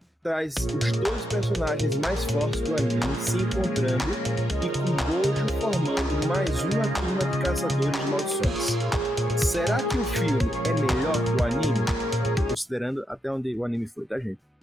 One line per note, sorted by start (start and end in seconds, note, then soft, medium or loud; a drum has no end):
0.56 0.67 A#1 medium
0.56 1.27 A#2 medium
0.56 8.39 F3 medium
0.56 4.46 G#3 medium
0.56 4.46 A#3 medium
0.56 1.27 A#3 medium
0.56 8.39 C#4 medium
0.56 1.27 F4 medium
0.56 1.27 G#4 medium
0.56 8.39 A#4 medium
0.56 1.27 C#5 medium
0.56 kick loud
0.56 closed hi-hat medium
0.69 closed hi-hat soft
0.81 1.02 A#2 medium
0.81 closed hi-hat medium
0.94 closed hi-hat soft
1.06 1.16 A#1 medium
1.06 kick loud
1.06 clap loud
1.06 closed hi-hat medium
1.18 closed hi-hat soft
1.30 1.41 A#2 medium
1.30 2.50 A#2 medium
1.30 2.50 A#3 medium
1.30 2.50 F4 medium
1.30 2.50 G#4 medium
1.30 2.50 C#5 medium
1.30 closed hi-hat medium
1.43 1.53 A#2 loud
1.43 closed hi-hat soft
1.55 1.66 A#1 medium
1.55 kick loud
1.55 closed hi-hat medium
1.67 closed hi-hat soft
1.79 1.90 A#2 medium
1.79 closed hi-hat medium
1.92 closed hi-hat soft
2.04 2.25 A#1 medium
2.04 kick loud
2.04 clap loud
2.04 closed hi-hat medium
2.16 closed hi-hat soft
2.29 2.39 A#2 medium
2.29 closed hi-hat medium
2.41 2.52 A#2 medium
2.41 closed hi-hat soft
2.53 2.64 A#1 medium
2.53 3.24 A#2 medium
2.53 3.24 A#3 medium
2.53 3.24 F4 medium
2.53 3.24 G#4 medium
2.53 3.24 C#5 loud
2.53 kick loud
2.53 closed hi-hat medium
2.65 closed hi-hat soft
2.78 2.99 A#2 medium
2.78 closed hi-hat medium
2.90 closed hi-hat soft
3.02 3.13 A#1 medium
3.02 kick loud
3.02 clap loud
3.02 closed hi-hat medium
3.15 closed hi-hat soft
3.27 4.47 A#2 medium
3.27 3.38 A#2 medium
3.27 4.47 A#3 medium
3.27 4.47 F4 medium
3.27 4.47 G#4 medium
3.27 4.47 C#5 medium
3.27 closed hi-hat medium
3.39 3.50 A#2 medium
3.39 closed hi-hat soft
3.51 3.62 A#1 medium
3.51 kick loud
3.51 closed hi-hat medium
3.64 closed hi-hat soft
3.76 3.97 A#2 medium
3.76 closed hi-hat medium
3.88 closed hi-hat soft
4.01 4.11 A#1 medium
4.01 kick loud
4.01 clap loud
4.01 closed hi-hat medium
4.13 closed hi-hat soft
4.25 4.36 A#2 medium
4.25 closed hi-hat medium
4.37 4.48 A#2 medium
4.37 closed hi-hat soft
4.50 4.61 C#2 medium
4.50 5.21 C#3 medium
4.50 8.40 G#3 medium
4.50 5.21 C#4 medium
4.50 8.40 D#4 medium
4.50 5.21 F4 medium
4.50 5.21 G#4 medium
4.50 5.21 D#5 loud
4.50 kick loud
4.50 closed hi-hat medium
4.62 closed hi-hat soft
4.74 4.96 C#3 medium
4.74 closed hi-hat medium
4.87 closed hi-hat soft
4.99 5.10 C#2 medium
4.99 kick loud
4.99 clap loud
4.99 closed hi-hat medium
5.11 closed hi-hat soft
5.24 6.44 C#3 medium
5.24 5.34 C#3 medium
5.24 6.44 C#4 medium
5.24 6.44 F4 medium
5.24 6.44 G#4 medium
5.24 6.44 D#5 medium
5.24 closed hi-hat medium
5.36 5.47 C#3 medium
5.36 closed hi-hat soft
5.48 5.59 C#2 medium
5.48 kick loud
5.48 closed hi-hat medium
5.61 closed hi-hat soft
5.73 5.84 C#3 medium
5.73 closed hi-hat medium
5.85 closed hi-hat soft
5.97 6.19 C#2 medium
5.97 kick loud
5.97 clap loud
5.97 closed hi-hat medium
6.10 closed hi-hat soft
6.22 6.33 C#3 loud
6.22 closed hi-hat medium
6.35 6.45 C#3 medium
6.35 closed hi-hat soft
6.47 6.57 C#2 medium
6.47 7.18 C#3 medium
6.47 7.18 C#4 medium
6.47 7.18 F4 medium
6.47 7.18 G#4 medium
6.47 7.18 D#5 loud
6.47 kick loud
6.47 closed hi-hat medium
6.59 closed hi-hat soft
6.71 6.92 C#3 medium
6.71 closed hi-hat medium
6.84 closed hi-hat soft
6.96 7.06 C#2 loud
6.96 kick loud
6.96 clap loud
6.96 closed hi-hat medium
7.08 closed hi-hat soft
7.20 7.31 C#3 medium
7.20 8.04 C#3 medium
7.20 8.04 C#4 medium
7.20 8.04 F4 medium
7.20 8.04 G#4 medium
7.20 8.04 D#5 medium
7.20 closed hi-hat medium
7.33 7.43 C#3 loud
7.33 closed hi-hat soft
7.45 7.56 C#2 medium
7.45 kick loud
7.45 closed hi-hat medium
7.58 closed hi-hat soft
7.70 7.91 C#3 medium
7.70 closed hi-hat medium
7.82 closed hi-hat soft
7.94 8.45 G4 medium
7.94 clap loud
7.94 closed hi-hat medium
8.07 8.19 C#3 medium
8.07 8.19 C#4 medium
8.07 8.19 F4 medium
8.07 8.19 G#4 medium
8.07 8.19 D#5 medium
8.07 closed hi-hat soft
8.19 closed hi-hat medium
8.31 closed hi-hat soft
8.43 8.54 A#1 loud
8.43 9.14 A#2 medium
8.43 12.33 F3 medium
8.43 12.55 G#3 medium
8.43 12.33 A#3 medium
8.43 9.14 A#3 medium
8.43 12.55 C#4 medium
8.43 9.14 F4 medium
8.43 8.94 F4 medium
8.43 9.14 G#4 medium
8.43 12.55 G#4 medium
8.43 9.14 C#5 loud
8.43 kick loud
8.43 closed hi-hat medium
8.43 crash medium
8.56 closed hi-hat soft
8.68 8.89 A#2 medium
8.68 closed hi-hat medium
8.80 closed hi-hat soft
8.93 9.03 A#1 medium
8.93 9.41 G#4 medium
8.93 kick loud
8.93 clap loud
8.93 closed hi-hat medium
9.05 closed hi-hat soft
9.17 9.28 A#2 medium
9.17 10.37 A#2 medium
9.17 10.37 A#3 medium
9.17 10.37 F4 medium
9.17 10.37 G#4 medium
9.17 10.37 C#5 medium
9.17 closed hi-hat medium
9.30 9.40 A#2 loud
9.30 closed hi-hat soft
9.42 9.52 A#1 medium
9.42 10.17 G#4 loud
9.42 kick loud
9.42 closed hi-hat medium
9.54 closed hi-hat soft
9.67 9.77 A#2 medium
9.67 closed hi-hat medium
9.79 closed hi-hat soft
9.91 10.12 A#1 medium
9.91 kick loud
9.91 clap loud
9.91 closed hi-hat medium
10.04 closed hi-hat soft
10.16 10.26 A#2 loud
10.16 10.42 A#4 medium
10.16 closed hi-hat medium
10.28 10.39 A#2 medium
10.28 closed hi-hat soft
10.40 10.51 A#1 medium
10.40 11.11 A#2 medium
10.40 11.11 A#3 medium
10.40 11.11 F4 medium
10.40 11.11 G#4 medium
10.40 10.91 C#5 loud
10.40 11.11 C#5 loud
10.40 kick loud
10.40 closed hi-hat medium
10.53 closed hi-hat soft
10.65 10.86 A#2 medium
10.65 closed hi-hat medium
10.77 closed hi-hat soft
10.89 11.00 A#1 loud
10.89 11.87 A#4 loud
10.89 kick loud
10.89 clap loud
10.89 closed hi-hat medium
11.02 closed hi-hat soft
11.14 12.34 A#2 medium
11.14 11.25 A#2 medium
11.14 12.34 A#3 medium
11.14 12.34 F4 medium
11.14 12.34 G#4 medium
11.14 12.34 C#5 medium
11.14 closed hi-hat medium
11.26 11.37 A#2 loud
11.26 closed hi-hat soft
11.39 11.49 A#1 medium
11.39 kick loud
11.39 closed hi-hat medium
11.51 closed hi-hat soft
11.63 11.84 A#2 loud
11.63 closed hi-hat medium
11.76 closed hi-hat soft
11.88 11.98 A#1 medium
11.88 12.33 A#4 loud
11.88 kick loud
11.88 clap loud
11.88 closed hi-hat medium
12.00 closed hi-hat soft
12.12 12.23 A#2 medium
12.12 closed hi-hat medium
12.25 12.35 A#2 medium
12.25 closed hi-hat soft
12.37 12.48 C#2 medium
12.37 12.55 C#3 medium
12.37 12.55 F3 medium
12.37 12.55 G#3 medium
12.37 12.55 D#4 medium
12.37 12.55 F4 medium
12.37 12.55 G#4 loud
12.37 12.55 C#5 loud
12.37 kick loud
12.37 closed hi-hat medium
12.49 closed hi-hat soft